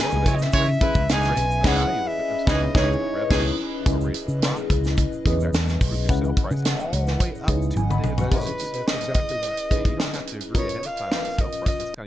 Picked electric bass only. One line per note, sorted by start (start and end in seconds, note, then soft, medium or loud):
0.13 0.23 C#2 medium
0.26 0.48 C#3 medium
0.54 0.76 C#3 loud
0.95 1.06 C#2 medium
1.10 1.32 C#2 medium
1.37 1.64 B1 loud
1.64 1.83 C#2 loud
2.47 2.66 C#2 loud
2.75 2.94 C#2 loud
3.31 3.49 C#2 medium
3.86 4.09 C#2 loud
4.28 4.51 C#3 medium
4.70 5.04 C#2 medium
5.26 5.48 E2 medium
5.53 5.76 E2 medium
5.81 6.09 B1 medium
6.09 6.32 C#2 loud
6.51 6.73 C#3 medium
6.93 7.15 C#2 medium
7.48 7.71 C#2 medium
7.76 7.98 G#1 medium
8.03 8.26 B1 medium